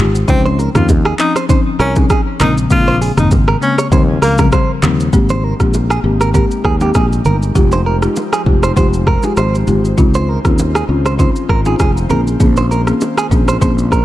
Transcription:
Already playing: G#1 G#3 D#4 F4
0.00 G4
0.15 shaker
0.28 C#2 F3 C4 C#4 D#4, kick, low conga, shaker
0.46 C5, low bongo
0.59 A#4, high bongo, low bongo, shaker
0.75 D#2 F3 C4 C#4 D#4 F4, cross-stick, mid tom, shaker
0.89 kick, high bongo, low bongo, shaker
1.05 G#4, cross-stick
1.19 F3 C4 C#4 D#4, clap, shaker
1.36 C5, cross-stick, high bongo, shaker
1.49 F3 C4 C#4 D#4 C5, kick, low conga, shaker
1.79 C2 C#4 A#4, cross-stick, shaker
1.96 F3 C4 C#4 D#4 G#4, kick, low bongo, shaker
2.10 G#4, kick, cross-stick, high bongo, shaker
2.40 A#1 C#3 G#3 A#3 C4 D#4 A#4, clap, low conga, shaker
2.58 shaker
2.70 A#1 C#3 G#3 A#3 C4 F4, kick, low conga, shaker
2.88 C5, low bongo
3.01 G#4, open hi-hat, high bongo, low bongo, shaker
3.17 G#1 C#3 G#3 A#3 C4 D#4, cross-stick, mid tom, shaker
3.31 kick, high bongo, low bongo, shaker
3.48 A#4, cross-stick
3.61 C#3 G#3 A#3 C4 C#4, shaker
3.78 C#5, cross-stick, high bongo, shaker
3.92 D#2 C#3 F3 G3 C4 C5, kick, low conga, shaker
4.22 C#2 A#3 A#4, cross-stick, open hi-hat, shaker
4.38 C#3 F3 G3 C4 A#4, kick, cross-stick, low bongo, shaker
4.52 C5, kick, cross-stick, high bongo, shaker
4.82 D#2 C#3 F3 G3 C4, clap, low conga, shaker
5.00 shaker
5.13 G#1 C3 G#3 A#3 C4 D#4 G4, kick, low conga, shaker
5.29 C5, low bongo, shaker
5.44 A#4
5.60 A#1 G#3 A#3 C4 G4, kick, cross-stick, shaker
5.74 high bongo, low bongo, shaker
5.90 G#4, cross-stick, shaker
6.04 G#1 G#3 A#3 C4 G4
6.21 A#4, cross-stick, shaker
6.34 G#3 A#3 C4 G4 A#4, kick, low conga, shaker
6.51 shaker
6.65 D#2 G#4, kick, cross-stick
6.81 G#3 A#3 C4 G4, low bongo, shaker
6.94 A#1 G#4, kick, cross-stick, high bongo, shaker
7.13 shaker
7.25 G1 A#4, low conga, shaker
7.43 shaker
7.55 F1 F3 G#3 D#4 F4 G4 C5, kick, low conga, shaker
7.72 C5, low bongo, shaker
7.86 A#4
8.02 G#3 D#4 F4 G4, cross-stick, shaker
8.16 high bongo, low bongo, shaker
8.33 G#4, cross-stick, shaker
8.46 F1 G#3 D#4 F4 G4, kick
8.63 C5, cross-stick, shaker
8.76 F1 G#3 D#4 F4 G4 C5, kick, low conga, shaker
8.93 shaker
9.07 A#4, kick, cross-stick
9.23 G#3 D#4 F4 G4 G#4, low bongo, shaker
9.37 G#1 C5, cross-stick, high bongo, shaker
9.55 shaker
9.67 G#1 G#3 D#4 F4 G4, low conga, shaker
9.85 shaker
9.97 C#2 D#3 C4 C#4 D#4 F4, kick, low conga, shaker
10.14 C5, low bongo, shaker
10.29 A#4
10.45 D#2 C4 C#4 D#4 F4, kick, cross-stick, shaker
10.59 high bongo, low bongo, shaker
10.75 G#4, cross-stick, shaker
10.88 C#2 C4 C#4 D#4 F4
11.06 C5, cross-stick, shaker
11.19 C4 C#4 D#4 F4 C5, kick, low conga, shaker
11.36 shaker
11.49 G#1 A#4, kick, cross-stick
11.65 C4 C#4 D#4 F4 G#4, low bongo, shaker
11.79 F1 G#4, kick, cross-stick, high bongo, shaker
11.97 shaker
12.10 A#1 A#3 C4 C#4 G#4 A#4, low conga, shaker
12.27 shaker
12.40 A#1 A#3 C4 C#4 G#4, kick, low conga, shaker
12.57 C5, low bongo, shaker
12.71 A#4, high bongo, shaker
12.87 A#3 C4 C#4 G#4, cross-stick, shaker
13.01 high bongo, low bongo, shaker
13.18 G#4, cross-stick, shaker
13.31 A#1 A#3 C4 C#4 G#4, kick, shaker
13.48 C5, cross-stick, high bongo, shaker
13.61 A#1 A#3 C4 C#4 G#4 C5, kick, low conga, shaker
13.78 shaker
13.92 A#4, kick, cross-stick, shaker

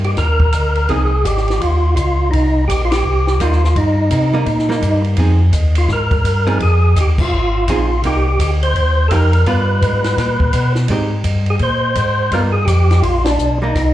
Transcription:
Already playing: G2 A#3 D#4 G4
0.04 G4, ride
0.17 D#2 A#4, kick, snare, ride
0.40 kick
0.52 D2, kick, hi-hat pedal, ride
0.75 ride
0.89 C2 F3 C4 D#4 G#4, kick, ride
1.25 G#1 G4, kick, hi-hat pedal, ride
1.37 snare
1.48 snare, ride
1.60 D#2 F4, kick, ride
1.96 C#2 F4, kick, hi-hat pedal, ride
2.31 C2 D#4, kick, ride
2.68 A#1 G4, kick, hi-hat pedal, ride
2.85 F4
2.91 G4, snare, ride
3.05 C2
3.27 snare
3.40 D#2 G3 A#3 D#4 F4, kick, hi-hat pedal, ride
3.52 snare
3.64 snare
3.76 G2 D#4, kick, ride
4.10 C3, kick, hi-hat pedal, ride
4.33 G3 A#3 D#4
4.46 A#2, kick, ride
4.59 snare
4.69 G3 A#3 D#4, snare
4.82 G2, kick, hi-hat pedal, ride
5.04 ride
5.16 F2 F3 C4 D#4 G#4, kick, ride
5.53 D#2, kick, hi-hat pedal, ride
5.75 F4, ride
5.88 G#2, kick, snare
5.92 A#4
6.11 kick, ride
6.24 G2, kick, hi-hat pedal, ride
6.47 F3 C4 D#4 G#4, ride
6.60 F2 G#4, kick, ride
6.96 D#2, kick, hi-hat pedal, ride
7.00 G4
7.18 F4, kick, crash
7.31 G#1
7.68 A#1 F3 C4 D#4 F4 G#4, kick, hi-hat pedal, ride
8.03 C2 A#3 D#4 G4, kick, ride
8.28 G4
8.39 D2 G4, kick, hi-hat pedal, ride
8.63 C5, ride
8.75 D#2, kick, ride
9.08 F2 A#3 D#4 G4 A4, kick, hi-hat pedal, ride
9.12 A#4
9.33 ride
9.46 G2 G3 B3 F4 B4, kick, ride
9.81 G#2, kick, hi-hat pedal, ride
10.04 snare, ride
10.18 A#2, kick, snare, ride
10.40 kick
10.53 B2, kick, hi-hat pedal, ride
10.75 snare
10.88 G#2 G#3 C4 D#4 G4, kick, ride
11.24 G2, kick, hi-hat pedal, ride
11.46 ride
11.50 G#4
11.59 A#2 C5, kick, ride
11.95 G#2, kick, hi-hat pedal, ride
12.31 G2 G3 B3 F4 A#4, kick, ride
12.52 G#4
12.65 F2 G4, kick, hi-hat pedal, ride
12.91 snare, ride
13.02 A#1 F4, kick, ride
13.24 D4, snare, ride
13.39 B1, hi-hat pedal
13.62 G3 A#3 D#4
13.75 C2, kick, snare, ride

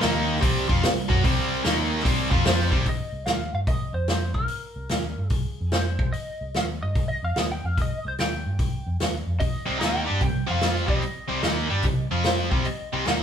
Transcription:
0.01 D#2 D#3 A#3 D#4, snare, open hi-hat
0.36 snare
0.41 C2 C3 G3 C4, kick, open hi-hat
0.68 F2 F3 C4 F4, kick
0.82 C2 C3 G3, snare, open hi-hat
1.08 F#2 F#3 C#4 F#4, kick
1.24 C2 C3 G3 C4, kick, open hi-hat
1.64 D#2 D#3 A#3 D#4, snare, open hi-hat
1.99 snare
2.04 C2 C3 G3 C4, kick, open hi-hat
2.31 F2 F3 C4 F4, kick
2.45 F2 F3 C4 F4 C5, snare, open hi-hat
2.71 C2 C3 G3 C4, kick
2.86 D#5, kick, open hi-hat
3.12 C2
3.26 D#2 F5, snare, open hi-hat
3.53 G2 F5
3.67 C2 D#5, kick, open hi-hat
3.93 F2 C5
4.08 C5, snare, open hi-hat
4.34 C2 A#4, kick
4.48 open hi-hat
4.76 C2
4.89 D#2, snare, open hi-hat
5.18 G2
5.30 C2 G#4, kick, open hi-hat
5.61 F2
5.72 C5, snare, open hi-hat
5.99 C2, kick
6.13 D#5, muted fingered electric bass stroke, open hi-hat
6.41 C2
6.54 D#2 F5, snare, open hi-hat
6.83 G2 D#5
6.95 C2, kick, open hi-hat
7.08 D#5
7.23 F2 F5
7.36 D#2 D#5, snare, open hi-hat
7.51 G5
7.64 F2 F5
7.78 muted fingered electric bass stroke, kick, open hi-hat
7.82 D#5
8.05 C2 C5
8.18 D#2 G5, snare, open hi-hat
8.46 G2
8.59 C2, kick, open hi-hat
8.87 F2
9.00 D#2, snare, open hi-hat
9.26 F2
9.40 D#5, muted fingered electric bass stroke, muted overdriven electric guitar stroke, kick, open hi-hat
9.66 C2 C3 G3 C4
9.79 D#2 D#3 A#3 D#4 G5, snare, open hi-hat
10.05 G3 D4 G4
10.10 G2
10.20 C2 C3 G3 G5, kick, open hi-hat
10.47 F2 F3 C4 F4 F5
10.61 snare, open hi-hat
10.87 C2 C3 G3 C4 D#5, kick
11.02 muted overdriven electric guitar stroke, muted fingered electric bass stroke, open hi-hat
11.28 C2 C3 G3 C4
11.42 D#2 D#3 A#3 D#4, snare, open hi-hat
11.69 G2 G3 D4 G4
11.83 C2 C3 G3, kick, open hi-hat
12.11 F2 F3 C4 F4
12.24 C5, snare, open hi-hat
12.51 C2 C3 G3 C4, kick
12.65 D#5, muted overdriven electric guitar stroke, muted fingered electric bass stroke, open hi-hat
12.93 C2 C3 G3 C4
13.06 D#2 D#3 A#3 D#4 F5, snare, open hi-hat

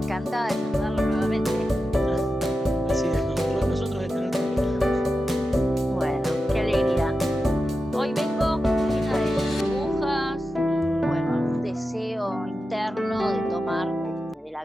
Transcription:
Already playing: D2 D3 F#3 A3 D4 F#4 D5
0.02 closed hi-hat
0.25 A3 D4 F#4 D5, closed hi-hat
0.49 A3 D4 F#4 D5, snare, clap, closed hi-hat
0.73 D2 A3 D4 F#4 D5, kick, closed hi-hat
0.97 A3 D4 F#4 D5, kick, closed hi-hat
1.10 snare
1.21 A1 A3 D4 F#4 A4, closed hi-hat
1.46 A3 D4 F#4 B4, snare, clap, closed hi-hat
1.69 B1 A3 D4 F#4 D5, kick, closed hi-hat
1.93 C2 C3 G3 C4 E4 G4 D5, kick, closed hi-hat
2.17 C4 E4 G4 D5, closed hi-hat
2.41 C4 E4 G4 D5, snare, clap, closed hi-hat
2.65 A1 C4 E4 G4 D5, kick, closed hi-hat
2.89 C4 E4 G4 D5, kick, closed hi-hat
3.02 snare
3.13 G1 C4 E4 G4 E5, kick, closed hi-hat
3.37 C4 E4 G4 B4, snare, clap, closed hi-hat
3.61 G1 G2 A3 B3 G4 A4 D5, kick, closed hi-hat
3.86 closed hi-hat
4.09 B3 G4 A4 E5, closed hi-hat
4.33 B3 G4 A4 D5, snare, clap, closed hi-hat
4.57 B1 B3 G4 A4 D5, kick, closed hi-hat
4.80 B3 G4 A4 D5, kick, closed hi-hat
5.05 D2 B3 G4 A4 D5, closed hi-hat
5.29 B3 G4 A4 B4, snare, clap, closed hi-hat
5.53 C2 C3 G3 C4 E4 G4 D5, kick, closed hi-hat
5.77 closed hi-hat
6.00 C4 E4 G4 D5, closed hi-hat
6.25 C4 E4 G4 B4, snare, clap, closed hi-hat
6.49 A1 C4 E4 G4 D5, kick, closed hi-hat
6.73 C4 E4 G4 D5, kick, closed hi-hat
6.86 snare
6.96 G1 C4 E4 G4 E5, kick, closed hi-hat
7.20 C4 E4 G4 D5, snare, clap, closed hi-hat
7.44 D2 D3 F#3 A3 D4 F#4 D5, kick, closed hi-hat
7.69 closed hi-hat
7.92 A3 D4 F#4 B4, closed hi-hat
8.16 A3 D4 F#4 E5, snare, clap, closed hi-hat
8.40 D2 A3 D4 F#4 D5, kick, closed hi-hat
8.64 A3 D4 F#4 E5, kick, snare, reverse cymbal
8.77 snare
8.88 A1 A3 D4 F#4 E5, snare
9.01 snare
9.11 A3 D4 F#4 A4 D5, snare
9.25 snare
9.36 D2 A3 D4 F#4 D5, snare
9.49 snare
9.58 G3 G4, impact
9.83 E3 G3 D4 E4 F#4
10.55 E3 E4
11.03 D3 D4
11.26 B2 B3
12.24 G3 B3 D4
12.97 A3 A4
13.20 G3 G4
13.44 G3 C4 E4
13.67 E3 E4

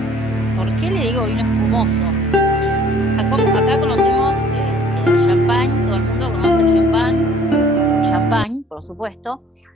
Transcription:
Already playing: D2 A2 C4
2.34 G4
3.38 A4
3.47 G4
3.55 A4
3.98 G4
5.07 F4
6.44 F4
6.55 E4
7.52 D4
7.77 D4

